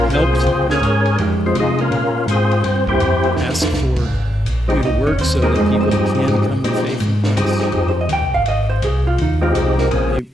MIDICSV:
0, 0, Header, 1, 5, 480
1, 0, Start_track
1, 0, Key_signature, -4, "minor"
1, 0, Tempo, 363416
1, 1574, Time_signature, 4, 2, 24, 8
1, 13459, End_track
2, 0, Start_track
2, 0, Title_t, "Hollow-body jazz guitar"
2, 0, Program_c, 0, 26
2, 433, Note_on_c, 0, 58, 69
2, 436, Note_on_c, 0, 61, 67
2, 439, Note_on_c, 0, 68, 76
2, 447, Note_on_c, 0, 72, 83
2, 593, Note_off_c, 0, 58, 0
2, 594, Note_off_c, 0, 61, 0
2, 596, Note_off_c, 0, 68, 0
2, 600, Note_off_c, 0, 72, 0
2, 913, Note_on_c, 0, 58, 60
2, 918, Note_on_c, 0, 61, 64
2, 926, Note_on_c, 0, 68, 68
2, 935, Note_on_c, 0, 72, 68
2, 1074, Note_off_c, 0, 58, 0
2, 1076, Note_off_c, 0, 61, 0
2, 1080, Note_off_c, 0, 68, 0
2, 1084, Note_off_c, 0, 72, 0
2, 1574, Note_on_c, 0, 53, 58
2, 1582, Note_on_c, 0, 56, 61
2, 1586, Note_on_c, 0, 67, 68
2, 1587, Note_on_c, 0, 63, 68
2, 2299, Note_off_c, 0, 53, 0
2, 2303, Note_off_c, 0, 56, 0
2, 2305, Note_off_c, 0, 63, 0
2, 2305, Note_off_c, 0, 67, 0
2, 3804, Note_on_c, 0, 58, 67
2, 3815, Note_on_c, 0, 64, 68
2, 3820, Note_on_c, 0, 67, 73
2, 3960, Note_off_c, 0, 58, 0
2, 3966, Note_off_c, 0, 64, 0
2, 3968, Note_off_c, 0, 67, 0
2, 4289, Note_on_c, 0, 58, 64
2, 4295, Note_on_c, 0, 64, 72
2, 4302, Note_on_c, 0, 67, 72
2, 4443, Note_off_c, 0, 58, 0
2, 4446, Note_off_c, 0, 64, 0
2, 4449, Note_off_c, 0, 67, 0
2, 6408, Note_on_c, 0, 75, 80
2, 6419, Note_on_c, 0, 63, 64
2, 6688, Note_off_c, 0, 75, 0
2, 6694, Note_off_c, 0, 63, 0
2, 6694, Note_on_c, 0, 73, 83
2, 6699, Note_on_c, 0, 61, 68
2, 6858, Note_off_c, 0, 73, 0
2, 6861, Note_off_c, 0, 61, 0
2, 6883, Note_on_c, 0, 72, 74
2, 6890, Note_on_c, 0, 60, 56
2, 7166, Note_off_c, 0, 72, 0
2, 7169, Note_off_c, 0, 60, 0
2, 7177, Note_on_c, 0, 70, 77
2, 7178, Note_on_c, 0, 58, 62
2, 7338, Note_off_c, 0, 70, 0
2, 7340, Note_off_c, 0, 58, 0
2, 7378, Note_on_c, 0, 56, 61
2, 7380, Note_on_c, 0, 68, 79
2, 7652, Note_off_c, 0, 68, 0
2, 7654, Note_off_c, 0, 56, 0
2, 7666, Note_on_c, 0, 60, 69
2, 7671, Note_on_c, 0, 72, 91
2, 7764, Note_off_c, 0, 72, 0
2, 7765, Note_off_c, 0, 60, 0
2, 10411, Note_on_c, 0, 72, 77
2, 10549, Note_off_c, 0, 72, 0
2, 10578, Note_on_c, 0, 75, 74
2, 10713, Note_off_c, 0, 75, 0
2, 10735, Note_on_c, 0, 79, 95
2, 11011, Note_off_c, 0, 79, 0
2, 11020, Note_on_c, 0, 77, 94
2, 11181, Note_off_c, 0, 77, 0
2, 11206, Note_on_c, 0, 75, 83
2, 11485, Note_on_c, 0, 72, 85
2, 11486, Note_off_c, 0, 75, 0
2, 11652, Note_off_c, 0, 72, 0
2, 11682, Note_on_c, 0, 68, 77
2, 11964, Note_off_c, 0, 68, 0
2, 11981, Note_on_c, 0, 65, 74
2, 12141, Note_off_c, 0, 65, 0
2, 12174, Note_on_c, 0, 63, 66
2, 12450, Note_off_c, 0, 63, 0
2, 12451, Note_on_c, 0, 65, 75
2, 12615, Note_off_c, 0, 65, 0
2, 12648, Note_on_c, 0, 68, 64
2, 12927, Note_off_c, 0, 68, 0
2, 12933, Note_on_c, 0, 70, 76
2, 13373, Note_off_c, 0, 70, 0
2, 13459, End_track
3, 0, Start_track
3, 0, Title_t, "Tonewheel organ"
3, 0, Program_c, 1, 16
3, 181, Note_on_c, 1, 60, 70
3, 182, Note_on_c, 1, 72, 87
3, 187, Note_on_c, 1, 68, 69
3, 188, Note_on_c, 1, 65, 71
3, 889, Note_off_c, 1, 60, 0
3, 890, Note_off_c, 1, 72, 0
3, 892, Note_off_c, 1, 68, 0
3, 893, Note_off_c, 1, 65, 0
3, 938, Note_on_c, 1, 73, 105
3, 943, Note_on_c, 1, 68, 88
3, 945, Note_on_c, 1, 61, 91
3, 953, Note_on_c, 1, 70, 86
3, 1539, Note_off_c, 1, 73, 0
3, 1542, Note_off_c, 1, 68, 0
3, 1543, Note_off_c, 1, 61, 0
3, 1547, Note_off_c, 1, 70, 0
3, 1932, Note_on_c, 1, 53, 68
3, 1933, Note_on_c, 1, 56, 68
3, 1933, Note_on_c, 1, 65, 88
3, 1938, Note_on_c, 1, 60, 66
3, 2076, Note_off_c, 1, 53, 0
3, 2077, Note_off_c, 1, 56, 0
3, 2077, Note_off_c, 1, 65, 0
3, 2080, Note_off_c, 1, 60, 0
3, 2109, Note_on_c, 1, 68, 96
3, 2112, Note_on_c, 1, 56, 73
3, 2117, Note_on_c, 1, 63, 71
3, 2119, Note_on_c, 1, 65, 70
3, 2378, Note_off_c, 1, 68, 0
3, 2380, Note_off_c, 1, 56, 0
3, 2383, Note_off_c, 1, 63, 0
3, 2383, Note_off_c, 1, 65, 0
3, 2390, Note_on_c, 1, 70, 89
3, 2394, Note_on_c, 1, 58, 76
3, 2395, Note_on_c, 1, 61, 76
3, 2404, Note_on_c, 1, 65, 75
3, 2986, Note_off_c, 1, 70, 0
3, 2988, Note_off_c, 1, 58, 0
3, 2989, Note_off_c, 1, 61, 0
3, 2993, Note_off_c, 1, 65, 0
3, 3034, Note_on_c, 1, 72, 90
3, 3043, Note_on_c, 1, 60, 69
3, 3049, Note_on_c, 1, 65, 69
3, 3051, Note_on_c, 1, 68, 73
3, 3480, Note_off_c, 1, 65, 0
3, 3481, Note_off_c, 1, 68, 0
3, 3757, Note_off_c, 1, 72, 0
3, 3762, Note_off_c, 1, 60, 0
3, 3812, Note_on_c, 1, 72, 111
3, 3814, Note_on_c, 1, 64, 88
3, 3816, Note_on_c, 1, 67, 81
3, 3819, Note_on_c, 1, 60, 83
3, 4417, Note_off_c, 1, 72, 0
3, 4418, Note_off_c, 1, 64, 0
3, 4419, Note_off_c, 1, 67, 0
3, 4421, Note_off_c, 1, 60, 0
3, 6180, Note_on_c, 1, 53, 64
3, 6190, Note_on_c, 1, 56, 63
3, 6190, Note_on_c, 1, 60, 62
3, 6193, Note_on_c, 1, 63, 63
3, 6196, Note_on_c, 1, 67, 76
3, 6349, Note_off_c, 1, 53, 0
3, 6354, Note_off_c, 1, 56, 0
3, 6354, Note_off_c, 1, 60, 0
3, 6355, Note_off_c, 1, 63, 0
3, 6357, Note_off_c, 1, 67, 0
3, 7160, Note_on_c, 1, 56, 54
3, 7162, Note_on_c, 1, 53, 63
3, 7164, Note_on_c, 1, 60, 60
3, 7167, Note_on_c, 1, 68, 70
3, 7171, Note_on_c, 1, 63, 57
3, 7781, Note_off_c, 1, 56, 0
3, 7782, Note_off_c, 1, 53, 0
3, 7783, Note_off_c, 1, 60, 0
3, 7784, Note_off_c, 1, 68, 0
3, 7786, Note_off_c, 1, 63, 0
3, 7808, Note_on_c, 1, 53, 77
3, 7809, Note_on_c, 1, 63, 63
3, 7813, Note_on_c, 1, 68, 64
3, 7814, Note_on_c, 1, 67, 76
3, 7816, Note_on_c, 1, 60, 68
3, 8536, Note_off_c, 1, 53, 0
3, 8536, Note_off_c, 1, 63, 0
3, 8538, Note_off_c, 1, 68, 0
3, 8539, Note_off_c, 1, 67, 0
3, 8540, Note_off_c, 1, 60, 0
3, 8772, Note_on_c, 1, 53, 64
3, 8774, Note_on_c, 1, 56, 59
3, 8784, Note_on_c, 1, 63, 61
3, 8785, Note_on_c, 1, 60, 57
3, 8785, Note_on_c, 1, 67, 70
3, 9048, Note_off_c, 1, 53, 0
3, 9049, Note_off_c, 1, 56, 0
3, 9054, Note_off_c, 1, 60, 0
3, 9054, Note_off_c, 1, 63, 0
3, 9054, Note_off_c, 1, 67, 0
3, 9729, Note_on_c, 1, 53, 69
3, 9730, Note_on_c, 1, 63, 68
3, 9732, Note_on_c, 1, 67, 81
3, 9735, Note_on_c, 1, 60, 64
3, 9735, Note_on_c, 1, 68, 73
3, 10456, Note_off_c, 1, 53, 0
3, 10456, Note_off_c, 1, 63, 0
3, 10457, Note_off_c, 1, 67, 0
3, 10459, Note_off_c, 1, 60, 0
3, 10459, Note_off_c, 1, 68, 0
3, 12435, Note_on_c, 1, 56, 55
3, 12437, Note_on_c, 1, 53, 73
3, 12438, Note_on_c, 1, 63, 65
3, 12439, Note_on_c, 1, 67, 70
3, 12441, Note_on_c, 1, 60, 65
3, 13057, Note_off_c, 1, 56, 0
3, 13058, Note_off_c, 1, 53, 0
3, 13059, Note_off_c, 1, 63, 0
3, 13060, Note_off_c, 1, 60, 0
3, 13060, Note_off_c, 1, 67, 0
3, 13088, Note_on_c, 1, 60, 55
3, 13089, Note_on_c, 1, 53, 56
3, 13090, Note_on_c, 1, 58, 54
3, 13090, Note_on_c, 1, 68, 60
3, 13092, Note_on_c, 1, 61, 50
3, 13459, Note_off_c, 1, 53, 0
3, 13459, Note_off_c, 1, 58, 0
3, 13459, Note_off_c, 1, 60, 0
3, 13459, Note_off_c, 1, 61, 0
3, 13459, Note_off_c, 1, 68, 0
3, 13459, End_track
4, 0, Start_track
4, 0, Title_t, "Tonewheel organ"
4, 0, Program_c, 2, 16
4, 116, Note_on_c, 2, 36, 95
4, 590, Note_off_c, 2, 36, 0
4, 593, Note_on_c, 2, 37, 86
4, 1069, Note_off_c, 2, 37, 0
4, 1077, Note_on_c, 2, 44, 92
4, 1551, Note_off_c, 2, 44, 0
4, 1572, Note_on_c, 2, 41, 78
4, 2039, Note_off_c, 2, 41, 0
4, 2049, Note_on_c, 2, 48, 92
4, 2518, Note_off_c, 2, 48, 0
4, 2525, Note_on_c, 2, 46, 91
4, 2996, Note_off_c, 2, 46, 0
4, 3002, Note_on_c, 2, 44, 97
4, 3474, Note_off_c, 2, 44, 0
4, 3494, Note_on_c, 2, 43, 85
4, 3961, Note_off_c, 2, 43, 0
4, 3965, Note_on_c, 2, 41, 98
4, 4436, Note_off_c, 2, 41, 0
4, 4450, Note_on_c, 2, 40, 87
4, 4734, Note_off_c, 2, 40, 0
4, 4750, Note_on_c, 2, 40, 43
4, 4841, Note_off_c, 2, 40, 0
4, 4913, Note_on_c, 2, 36, 90
4, 5390, Note_off_c, 2, 36, 0
4, 5414, Note_on_c, 2, 32, 71
4, 5881, Note_off_c, 2, 32, 0
4, 5886, Note_on_c, 2, 34, 93
4, 6357, Note_off_c, 2, 34, 0
4, 6375, Note_on_c, 2, 36, 82
4, 6531, Note_off_c, 2, 36, 0
4, 6532, Note_on_c, 2, 32, 52
4, 6694, Note_off_c, 2, 32, 0
4, 6703, Note_on_c, 2, 29, 63
4, 6849, Note_off_c, 2, 29, 0
4, 6850, Note_on_c, 2, 39, 89
4, 7319, Note_off_c, 2, 39, 0
4, 7329, Note_on_c, 2, 41, 77
4, 7798, Note_off_c, 2, 41, 0
4, 7803, Note_on_c, 2, 43, 84
4, 8275, Note_off_c, 2, 43, 0
4, 8296, Note_on_c, 2, 44, 90
4, 8579, Note_off_c, 2, 44, 0
4, 8595, Note_on_c, 2, 44, 38
4, 8684, Note_off_c, 2, 44, 0
4, 8767, Note_on_c, 2, 46, 97
4, 9237, Note_off_c, 2, 46, 0
4, 9254, Note_on_c, 2, 44, 83
4, 9720, Note_off_c, 2, 44, 0
4, 9734, Note_on_c, 2, 43, 92
4, 10200, Note_off_c, 2, 43, 0
4, 10217, Note_on_c, 2, 41, 84
4, 10682, Note_off_c, 2, 41, 0
4, 10684, Note_on_c, 2, 39, 92
4, 10845, Note_off_c, 2, 39, 0
4, 10845, Note_on_c, 2, 36, 56
4, 11010, Note_off_c, 2, 36, 0
4, 11016, Note_on_c, 2, 32, 65
4, 11150, Note_off_c, 2, 32, 0
4, 11166, Note_on_c, 2, 32, 82
4, 11636, Note_off_c, 2, 32, 0
4, 11652, Note_on_c, 2, 36, 93
4, 12119, Note_off_c, 2, 36, 0
4, 12131, Note_on_c, 2, 39, 81
4, 12598, Note_off_c, 2, 39, 0
4, 12604, Note_on_c, 2, 36, 87
4, 13075, Note_off_c, 2, 36, 0
4, 13093, Note_on_c, 2, 34, 76
4, 13459, Note_off_c, 2, 34, 0
4, 13459, End_track
5, 0, Start_track
5, 0, Title_t, "Drums"
5, 133, Note_on_c, 9, 44, 56
5, 133, Note_on_c, 9, 51, 62
5, 265, Note_off_c, 9, 44, 0
5, 265, Note_off_c, 9, 51, 0
5, 614, Note_on_c, 9, 51, 58
5, 746, Note_off_c, 9, 51, 0
5, 923, Note_on_c, 9, 38, 54
5, 1055, Note_off_c, 9, 38, 0
5, 1095, Note_on_c, 9, 44, 54
5, 1095, Note_on_c, 9, 51, 70
5, 1228, Note_off_c, 9, 44, 0
5, 1228, Note_off_c, 9, 51, 0
5, 1393, Note_on_c, 9, 51, 46
5, 1525, Note_off_c, 9, 51, 0
5, 1563, Note_on_c, 9, 51, 64
5, 1695, Note_off_c, 9, 51, 0
5, 2049, Note_on_c, 9, 44, 52
5, 2049, Note_on_c, 9, 51, 74
5, 2181, Note_off_c, 9, 44, 0
5, 2181, Note_off_c, 9, 51, 0
5, 2357, Note_on_c, 9, 51, 40
5, 2489, Note_off_c, 9, 51, 0
5, 2532, Note_on_c, 9, 51, 59
5, 2664, Note_off_c, 9, 51, 0
5, 3011, Note_on_c, 9, 44, 55
5, 3011, Note_on_c, 9, 51, 75
5, 3143, Note_off_c, 9, 44, 0
5, 3143, Note_off_c, 9, 51, 0
5, 3320, Note_on_c, 9, 51, 50
5, 3452, Note_off_c, 9, 51, 0
5, 3486, Note_on_c, 9, 51, 68
5, 3618, Note_off_c, 9, 51, 0
5, 3795, Note_on_c, 9, 36, 57
5, 3927, Note_off_c, 9, 36, 0
5, 3964, Note_on_c, 9, 44, 55
5, 3964, Note_on_c, 9, 51, 75
5, 4096, Note_off_c, 9, 44, 0
5, 4096, Note_off_c, 9, 51, 0
5, 4272, Note_on_c, 9, 51, 42
5, 4404, Note_off_c, 9, 51, 0
5, 4445, Note_on_c, 9, 38, 48
5, 4577, Note_off_c, 9, 38, 0
5, 4613, Note_on_c, 9, 38, 51
5, 4745, Note_off_c, 9, 38, 0
5, 4778, Note_on_c, 9, 38, 87
5, 4910, Note_off_c, 9, 38, 0
5, 4935, Note_on_c, 9, 44, 61
5, 4936, Note_on_c, 9, 38, 62
5, 5067, Note_off_c, 9, 44, 0
5, 5068, Note_off_c, 9, 38, 0
5, 5235, Note_on_c, 9, 49, 73
5, 5238, Note_on_c, 9, 36, 77
5, 5367, Note_off_c, 9, 49, 0
5, 5370, Note_off_c, 9, 36, 0
5, 5893, Note_on_c, 9, 44, 50
5, 5893, Note_on_c, 9, 51, 69
5, 6025, Note_off_c, 9, 44, 0
5, 6025, Note_off_c, 9, 51, 0
5, 6204, Note_on_c, 9, 51, 41
5, 6336, Note_off_c, 9, 51, 0
5, 6374, Note_on_c, 9, 51, 57
5, 6507, Note_off_c, 9, 51, 0
5, 6848, Note_on_c, 9, 44, 55
5, 6848, Note_on_c, 9, 51, 63
5, 6980, Note_off_c, 9, 44, 0
5, 6980, Note_off_c, 9, 51, 0
5, 7158, Note_on_c, 9, 51, 45
5, 7291, Note_off_c, 9, 51, 0
5, 7336, Note_on_c, 9, 51, 67
5, 7468, Note_off_c, 9, 51, 0
5, 7809, Note_on_c, 9, 44, 52
5, 7809, Note_on_c, 9, 51, 69
5, 7941, Note_off_c, 9, 44, 0
5, 7941, Note_off_c, 9, 51, 0
5, 8118, Note_on_c, 9, 51, 45
5, 8250, Note_off_c, 9, 51, 0
5, 8291, Note_on_c, 9, 51, 61
5, 8424, Note_off_c, 9, 51, 0
5, 8773, Note_on_c, 9, 44, 53
5, 8773, Note_on_c, 9, 51, 68
5, 8905, Note_off_c, 9, 44, 0
5, 8905, Note_off_c, 9, 51, 0
5, 8925, Note_on_c, 9, 38, 27
5, 9057, Note_off_c, 9, 38, 0
5, 9069, Note_on_c, 9, 51, 48
5, 9089, Note_on_c, 9, 38, 39
5, 9201, Note_off_c, 9, 51, 0
5, 9221, Note_off_c, 9, 38, 0
5, 9246, Note_on_c, 9, 51, 70
5, 9378, Note_off_c, 9, 51, 0
5, 9558, Note_on_c, 9, 38, 57
5, 9690, Note_off_c, 9, 38, 0
5, 9733, Note_on_c, 9, 44, 66
5, 9733, Note_on_c, 9, 51, 73
5, 9865, Note_off_c, 9, 44, 0
5, 9865, Note_off_c, 9, 51, 0
5, 10033, Note_on_c, 9, 51, 44
5, 10034, Note_on_c, 9, 38, 46
5, 10165, Note_off_c, 9, 51, 0
5, 10166, Note_off_c, 9, 38, 0
5, 10198, Note_on_c, 9, 51, 55
5, 10330, Note_off_c, 9, 51, 0
5, 10686, Note_on_c, 9, 44, 47
5, 10686, Note_on_c, 9, 51, 73
5, 10818, Note_off_c, 9, 44, 0
5, 10818, Note_off_c, 9, 51, 0
5, 11169, Note_on_c, 9, 51, 66
5, 11301, Note_off_c, 9, 51, 0
5, 11653, Note_on_c, 9, 44, 62
5, 11653, Note_on_c, 9, 51, 69
5, 11785, Note_off_c, 9, 44, 0
5, 11785, Note_off_c, 9, 51, 0
5, 12128, Note_on_c, 9, 51, 57
5, 12260, Note_off_c, 9, 51, 0
5, 12613, Note_on_c, 9, 44, 62
5, 12613, Note_on_c, 9, 51, 73
5, 12745, Note_off_c, 9, 44, 0
5, 12745, Note_off_c, 9, 51, 0
5, 12920, Note_on_c, 9, 38, 46
5, 13052, Note_off_c, 9, 38, 0
5, 13091, Note_on_c, 9, 51, 65
5, 13223, Note_off_c, 9, 51, 0
5, 13459, End_track
0, 0, End_of_file